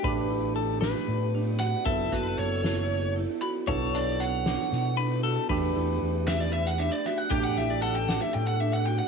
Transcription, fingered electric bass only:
X:1
M:7/8
L:1/8
Q:1/4=116
K:Amix
V:1 name="Fingered electric bass" clef=bass
A,,,4 A,,3 | F,,, F,,, F,,,4 z | B,,,4 B,,3 | E,, E,, E,,4 z |
A,,,4 A,,3 |]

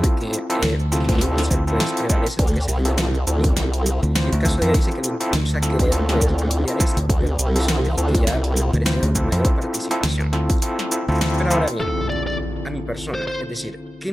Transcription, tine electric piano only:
X:1
M:4/4
L:1/16
Q:"Swing 16ths" 1/4=102
K:Dm
V:1 name="Tine electric piano"
[CEFA]3 [CEFA] z2 [CEFA]2 [CEFA]2 [CEFA] [CEFA] [CEFA]2 [CEFA] z | z3 [CEFA]2 z [CEFA]6 [CEFc] z [CEFA] [CEFA]- | [CEFA]3 [CEFA] z2 [CEFA]2 [CEFA]4- [CEFA] [CEFA] [CEFA] z | z3 [CEFA]2 z [CEFA]6 [CEFc] z [CEFA] [CEFA]- |
[CEFA]3 [CEFA] z2 [CEFA]2 [CEFA]2 [CEFA] [CEFA] [CEFA]2 [CEFA] z | [D,CEFA]16 |]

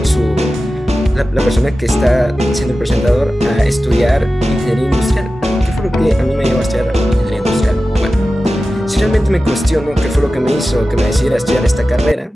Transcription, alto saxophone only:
X:1
M:4/4
L:1/16
Q:"Swing" 1/4=119
K:F#m
V:1 name="Alto saxophone"
F2 F8 z6 | ^E2 G4 B2 G3 A G4 | F12 z4 | c6 B6 A4 |
^A2 =G8 z4 A2 | G4 G4 B2 B4 d2 |]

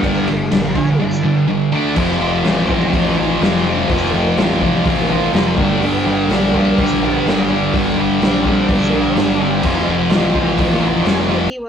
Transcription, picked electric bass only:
X:1
M:4/4
L:1/8
Q:1/4=125
K:Fmix
V:1 name="Picked electric bass" clef=bass
G,,,2 B,,,2 z4 | F,,, F,,, A,,,2 A,,,2 F,,,2 | F,,, F,,, A,,,2 A,,,2 F,,, G,,, | G,,, G,,, B,,,2 B,,,2 G,,,2 |
G,,, G,,, B,,,2 B,,,2 G,,,2 | F,,, F,,, A,,,2 A,,,2 F,,,2 |]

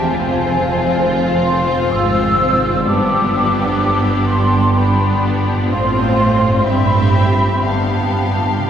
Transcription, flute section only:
X:1
M:3/4
L:1/8
Q:1/4=63
K:Gmix
V:1 name="Flute section"
_a3 c' e'2 | d'3 c' b z | c'2 b2 a2 |]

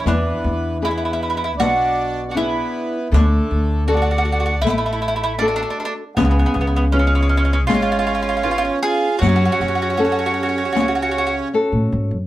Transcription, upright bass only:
X:1
M:4/4
L:1/16
Q:1/4=78
K:Emix
V:1 name="Upright bass" clef=bass
E,,2 E,,6 B,,,8 | D,,2 D,,6 A,,,8 | C,,2 C,,6 G,,,8 | F,,2 F,,6 C,,4- C,, A,, G,, F,, |]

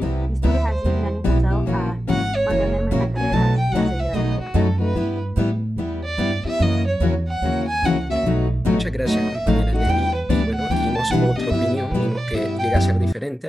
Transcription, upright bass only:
X:1
M:4/4
L:1/8
Q:"Swing" 1/4=146
K:Em
V:1 name="Upright bass" clef=bass
C,,2 D,,2 E,,2 B,,,2 | ^A,,,2 ^G,,,2 F,,,2 A,,,2 | B,,,2 C,,2 B,,, z F,,2 | G,,2 A,,2 E,,2 G,, z |
F,,2 E,,2 ^D,,2 ^C,,2 | B,,,2 A,,,2 F,,,2 A,,,2 | E,,2 D,,2 D,,2 B,,, z | [K:G] G,,2 B,,2 G,,2 F,,2 |]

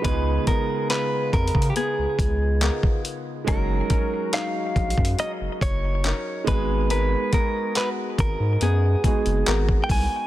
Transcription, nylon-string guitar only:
X:1
M:4/4
L:1/8
Q:1/4=70
K:F#
V:1 name="Nylon-string guitar"
C, B, E2 B,2 [B,EA]2 | [F,A] C D2 C2 [CDA] G, | [G,A] B, F2 B,2 [B,FA]2 |]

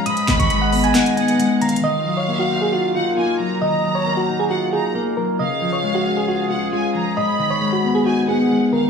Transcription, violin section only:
X:1
M:4/4
L:1/8
Q:1/4=135
K:Ebm
V:1 name="Violin section"
c'4 a g2 f | f4- f g a b | b4 g b z2 | f4- f g a b |
c'4 a g2 f |]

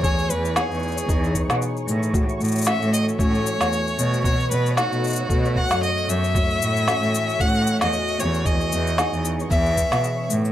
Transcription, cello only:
X:1
M:4/4
L:1/16
Q:"Swing 16ths" 1/4=114
K:Alyd
V:1 name="Cello" clef=bass
E,, z E,,3 E,,3 E,,3 B,, z2 A,,2- | A,, z A,,3 A,,3 A,,3 E,, z2 B,,2- | B,, z B,,3 B,,3 B,,3 F,, z2 F,, z | z2 A,,3 A,,3 A,,3 E,, z2 E,,2- |
E,, z E,,3 E,,3 E,,3 B,, z2 A,,2 |]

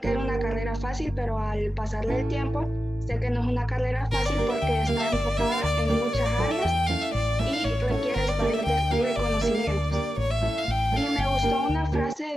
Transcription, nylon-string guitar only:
X:1
M:2/4
L:1/8
Q:1/4=119
K:none
V:1 name="Nylon-string guitar"
[_B,DG_B]4- | [_B,DG_B]4 | [A,^CEA]4- | [A,^CEA]4 |
z [_B,DG_B] z [B,DGB] | z [_B,DG_B] z [B,DGB] | z [A,^CEA] z [A,CEA] | z [A,^CEA] z [A,CEA] |
z [_B,DG_B] z [B,DGB] | z [_B,DG_B] z [B,DGB] | z [A,^CEA] z [A,CEA] | z [_B,DG_B] z [B,DGB] |]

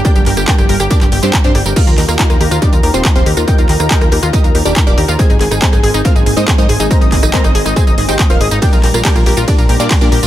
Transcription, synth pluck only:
X:1
M:4/4
L:1/16
Q:1/4=140
K:Eb
V:1 name="Synth pluck"
[GBdg] G G G [GBdg] G G G [DGBd] G G [CDGc] z [CDGc] G G | [FGBf] B B B [FGBf] B B B [DGBd] B B [CFGc] z [CFGc] B B | [GBeg] B B B [GBeg] B B B [EGBe] B B [DGBd] B [DGBd] B B | [Acea] A A A [Acea] A A A [FBcf] A A [EBce] A [EBce] A A |
[Bceb] e e e [Bceb] e e e [Acea] e e [Gceg] e [FBcf] e e | [GBdg] B B B [GBdg] B B B [DGBd] B B [DGBd] B [DGBd] B B |]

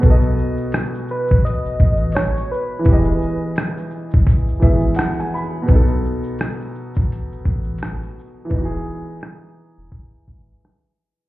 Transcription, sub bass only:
X:1
M:4/4
L:1/16
Q:"Swing 16ths" 1/4=85
K:E
V:1 name="Sub bass" clef=bass
B,,,2 z4 z A,,, z A,,, A,,,3 z3 | E,,,2 z4 z E,,, z G,,, G,,,2 z4 | B,,,2 z4 z A,,, z A,,, A,,,3 z3 | E,,,2 z4 z E,,, z G,,, G,,,2 z4 |]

